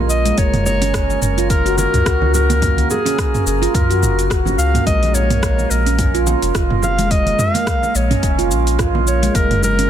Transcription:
Already playing: A#1 A#3 A#4
0.09 D#5, cabasa
0.25 G#3, open hi-hat, muted conga, cabasa
0.38 F#1 A#3 C#5, kick, open hi-hat, cabasa
0.54 mid tom, open hi-hat, high conga
0.66 C#5, low conga, cabasa
0.82 C#4, open hi-hat, muted conga, cabasa
0.94 kick, cross-stick, open hi-hat, cabasa
1.10 muted conga, cabasa
1.22 F#1 C#5, mid tom, cabasa
1.38 F4, open hi-hat, cabasa
1.50 A#4, kick, open hi-hat, cabasa
1.66 F#4, open hi-hat, cabasa
1.78 A#4, muted conga, high conga, cabasa
1.94 C#2, mid tom, open hi-hat, cabasa
2.06 C#2 F#4, kick, cross-stick, open hi-hat, cabasa
2.22 C#4, high conga
2.34 A#4, low conga, cabasa
2.50 A#3, open hi-hat, muted conga, high conga, cabasa
2.62 A#3, kick, mid tom, open hi-hat, cabasa
2.77 open hi-hat, high conga
2.90 G#4, low conga, cabasa
3.06 C#4, open hi-hat, muted conga, cabasa
3.18 kick, cross-stick, open hi-hat, cabasa
3.34 mid tom, muted conga, cabasa
3.46 F#1 G#4, cabasa
3.62 F4, open hi-hat, cabasa
3.74 F#2 A#4, kick, open hi-hat, cabasa
3.90 F#4, open hi-hat, high conga, cabasa
4.02 F#1, mid tom, cabasa
4.19 open hi-hat, cabasa
4.30 F#4, kick, cross-stick, open hi-hat, cabasa
4.45 C#4, high conga, low conga, cabasa
4.58 C#2 F5, cabasa
4.74 A#3, mid tom, open hi-hat, muted conga, cabasa
4.86 A#1 G#3 D#5, kick, open hi-hat, cabasa
5.03 open hi-hat, high conga
5.14 C#5, low conga, cabasa
5.30 A#3, mid tom, open hi-hat, muted conga, cabasa
5.43 kick, cross-stick, open hi-hat, cabasa
5.59 muted conga, cabasa
5.70 A#1 A#4, cabasa
5.86 C#4, open hi-hat, cabasa
5.99 kick, mid tom, open hi-hat, cabasa
6.14 F4, open hi-hat, cabasa
6.27 muted conga, high conga, cabasa
6.42 F1, open hi-hat, cabasa
6.55 F1 F4, kick, cross-stick, open hi-hat, cabasa
6.70 A#3, mid tom, high conga
6.82 F5, low conga, cabasa
6.98 G#3, open hi-hat, muted conga, high conga, cabasa
7.11 G#3 D#5, kick, open hi-hat, cabasa
7.25 open hi-hat, high conga
7.39 F5, mid tom, low conga, cabasa
7.54 A#3, open hi-hat, muted conga, cabasa
7.67 kick, cross-stick, open hi-hat, cabasa
7.83 muted conga, cabasa
7.95 A#1 C#5, cabasa
8.11 C#4, mid tom, open hi-hat, cabasa
8.23 F1, kick, open hi-hat, cabasa
8.39 F4, open hi-hat, high conga, cabasa
8.51 A#1, cabasa
8.67 open hi-hat, cabasa
8.79 F4, kick, cross-stick, mid tom, open hi-hat, cabasa
8.95 A#3, high conga, low conga
9.07 C#5, cabasa
9.22 G#3, open hi-hat, muted conga, cabasa
9.35 F#1 A#3 A#4, kick, open hi-hat, cabasa
9.51 mid tom, open hi-hat, high conga
9.62 A#4, low conga, cabasa
9.79 C#4, open hi-hat, muted conga, cabasa

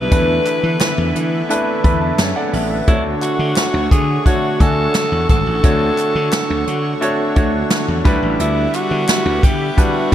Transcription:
Already playing: D3 G3 D4 E4 A#4 B4
0.11 E2 E3 A3 B3 D4 E4 B4, kick, closed hi-hat
0.46 clap, closed hi-hat
0.63 E3
0.80 snare, clap, closed hi-hat
0.98 E2
1.15 E3, closed hi-hat
1.49 A3 D4 E4 B4, closed hi-hat
1.84 E2 A3 D4 E4 B4 B5, kick, closed hi-hat
2.01 A5
2.19 F#2 G#4 C#5 A5, snare, clap, closed hi-hat
2.36 A4 D5 F#5
2.53 A1 E5, open hi-hat
2.71 B4 E5
2.88 D2 D3 A3 D4 E4 F#4 C#5, kick, closed hi-hat
3.22 F#4, clap, closed hi-hat
3.39 D3
3.56 snare, clap, closed hi-hat
3.74 D2
3.91 D3 G#4, kick, closed hi-hat
4.25 A3 D4 F#4 C#5, kick, closed hi-hat
4.60 D2 A3 D4 F#4 A4 G#5, kick, closed hi-hat
4.95 snare, clap, closed hi-hat
5.12 E2
5.29 G#1 A4, kick, closed hi-hat
5.46 A1
5.63 D2 D3 A3 D4 F#4 C#5, kick, closed hi-hat
5.98 clap, closed hi-hat
6.15 D3
6.33 snare, clap, closed hi-hat
6.50 D2
6.67 D3, closed hi-hat
7.01 A3 D4 F#4 C#5, closed hi-hat
7.36 D2 A3 D4 F#4 C#5, kick, closed hi-hat
7.70 snare, clap, closed hi-hat
7.88 E2
8.05 D2 D3 G3 B3 D4 E4 B4, kick, closed hi-hat
8.22 A1
8.40 D2 E4, closed hi-hat
8.74 F#4, clap, closed hi-hat
8.91 D3
9.08 snare, clap, closed hi-hat
9.26 D2
9.43 D3 G4, kick, closed hi-hat
9.77 G3 D4 E4 F#4 B4, kick, closed hi-hat
10.11 G3

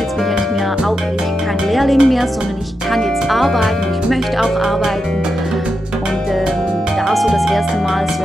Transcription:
Already playing: C2 C4 D#5
0.07 D4 D#4 F4 C5
0.16 G2 A#3 D5, high conga, maracas
0.37 high bongo, high conga, low conga, high timbale, claves, maracas
0.58 D4 D#4 F4 A#4, high bongo, high conga, high timbale, maracas
0.78 F2, high bongo, low bongo, high conga, low timbale, maracas
0.98 G#3 C5, high bongo, high conga, high timbale, claves, maracas
1.19 A3 D4 D#4 G4 D5, high bongo, high conga, high timbale, maracas
1.39 A3 D4 D#4 G4, high conga, high timbale, maracas
1.59 C4 D#5, high bongo, high conga, high timbale, low timbale, claves, maracas
1.71 G3 A3 D4 D#4 G4 B4
1.79 C2 A3 C5, high conga, maracas
2.00 high bongo, high conga, high timbale, claves, maracas
2.20 A3 D4 D#4 G4, high bongo, high conga, high timbale, maracas
2.41 A#1, high bongo, low bongo, high conga, high timbale, low timbale, maracas
2.61 high bongo, high conga, maracas
2.80 G3 C4 D4 F4 F5, high bongo, high conga, high timbale, claves, maracas
3.01 G3 C4 D4 F4, high bongo, high conga, maracas
3.21 high bongo, high conga, high timbale, low timbale, maracas
3.32 G3 C4 D4 F4
3.42 F2 A#3 D5, high conga, maracas
3.62 high bongo, high conga, low conga, high timbale, claves, maracas
3.82 G3 C4 D4 F4, high bongo, high conga, high timbale, maracas
4.02 A1, high bongo, low bongo, high conga, low timbale, maracas
4.22 G#3 C5, high bongo, high conga, high timbale, claves, maracas
4.42 G3 A3 B3 C#4 F#4 C#5, high bongo, high conga, high timbale, maracas
4.64 G3 B3 C#4 F#4, high bongo, high conga, high timbale, maracas
4.83 B3 D#5, high bongo, high conga, high timbale, low timbale, claves, maracas
4.95 G3 B3 C#4 F#4
5.04 E2 G3 B4, high conga, maracas
5.24 high bongo, high timbale, claves, maracas
5.38 high bongo, high timbale
5.45 G3 B3 C#4 F#4, high conga, maracas
5.51 low timbale
5.65 G#1, low bongo, high conga, low timbale, maracas
5.85 maracas
5.92 low bongo, low timbale
6.05 G3 A#3 C4 F4 D#5, high bongo, high conga, high timbale, claves, maracas
6.26 G3 A#3 C4 F4, high bongo, high conga, maracas
6.46 C4 F5, high bongo, high conga, high timbale, low timbale, maracas
6.57 G3 A#3 C4 F4
6.67 G#2, high conga, maracas
6.87 D#4 G5, high bongo, high conga, low conga, high timbale, claves, maracas
7.07 G#3 A#3 C4 F4 G#4 G#5, high bongo, high conga, high timbale, maracas
7.28 E2, high bongo, low bongo, high conga, low timbale, maracas
7.47 D4 F5, high bongo, high conga, high timbale, claves, maracas
7.68 G#3 B3 D4 F#4 F#5, high bongo, high conga, high timbale, maracas
7.88 G#3 B3 D4 F#4, high bongo, high conga, high timbale, maracas
8.08 high bongo, high conga, high timbale, low timbale, claves, maracas
8.19 G#3 B3 D4 F#4

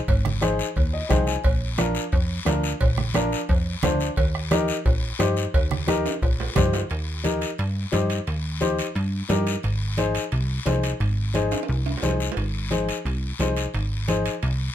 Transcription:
0.08 G#1, bombo low, cowbell, high conga, long guiro
0.25 bombo rim, low conga
0.41 D#4 G#4 C5, bombo rim, cowbell, high conga, short guiro
0.59 short guiro
0.76 D#2, bombo low, cowbell, high conga, long guiro
0.93 D#5
1.09 C2 D#4 G#4 C5 G5, bombo low, bombo rim, cowbell, high conga, low conga, low timbale, short guiro
1.27 G#5, short guiro
1.44 A#1, bombo low, cowbell, high conga, long guiro
1.78 D4 F4 A#4, bombo rim, cowbell, high conga, short guiro
1.95 short guiro
2.12 F2, bombo low, cowbell, high conga, long guiro
2.45 D2 D4 F4 A#4, bombo rim, cowbell, high conga, low timbale, short guiro
2.63 short guiro
2.80 A#1, bombo low, cowbell, high conga, long guiro
2.97 bombo rim, low conga
3.14 D4 F4 A#4, bombo rim, cowbell, high conga, short guiro
3.32 short guiro
3.49 F2, bombo low, cowbell, high conga, long guiro
3.83 D2 D4 F4 C5, bombo rim, cowbell, high conga, low conga, low timbale, short guiro
4.00 short guiro
4.16 D#2, bombo low, cowbell, high conga, long guiro
4.35 bombo rim
4.51 D#4 G4 A#4, bombo rim, cowbell, high conga, short guiro
4.68 short guiro
4.86 A#1, bombo low, cowbell, high conga, long guiro
5.19 G2 D#4 G4 C5, bombo rim, cowbell, high conga, short guiro
5.37 short guiro
5.54 D#2, bombo low, cowbell, high conga, long guiro
5.71 bombo rim, low conga
5.87 D#4 G4 A#4, bombo rim, cowbell, high conga, short guiro
6.06 high timbale, short guiro
6.22 A#1, bombo low, cowbell, high conga, long guiro
6.40 low timbale
6.55 G2 D#4 G4 C5, bombo low, bombo rim, cowbell, high conga, low conga, low timbale, short guiro
6.73 low timbale, short guiro
6.90 D#2, high conga, high timbale, long guiro
7.24 D#4 G4 A#4, high conga, high timbale, short guiro
7.41 high timbale, short guiro
7.58 G2, high conga, high timbale, long guiro
7.92 G2 D#4 G4 C5, high conga, high timbale, short guiro
8.10 high timbale, short guiro
8.27 D#2, high conga, high timbale, long guiro
8.61 D#4 G4 C5, high conga, high timbale, short guiro
8.79 high timbale, short guiro
8.95 G2, high conga, high timbale, long guiro
9.29 G2 D#4 G4 A#4, high conga, high timbale, low timbale, short guiro
9.47 high timbale, short guiro
9.63 G#1, high conga, high timbale, long guiro
9.97 D#4 G#4 C5, high conga, high timbale, short guiro
10.15 high timbale, short guiro
10.32 C2, high conga, high timbale, long guiro
10.65 C2 D#4 G#4 C5, high conga, high timbale, low timbale, short guiro
10.83 high timbale, short guiro
11.00 G#1, high conga, high timbale, long guiro
11.34 D#4 G#4 C5, high conga, high timbale, short guiro
11.51 high timbale, short guiro
11.63 high timbale
11.68 C2, high conga, long guiro
11.86 high timbale
11.97 low timbale
12.02 C2 D#4 G#4 C5, high conga, short guiro
12.09 low timbale
12.20 short guiro
12.32 low timbale
12.37 G#1, high conga, high timbale, long guiro
12.71 D#4 G#4 C5, high conga, high timbale, short guiro
12.89 high timbale, short guiro
13.05 C2, high conga, high timbale, long guiro
13.39 C2 D#4 G#4 C5, high conga, high timbale, low timbale, short guiro
13.57 high timbale, short guiro
13.74 G#1, high conga, high timbale, long guiro
14.08 D#4 G#4 C5, high conga, high timbale, short guiro
14.26 high timbale, short guiro
14.43 C2, high conga, high timbale, long guiro

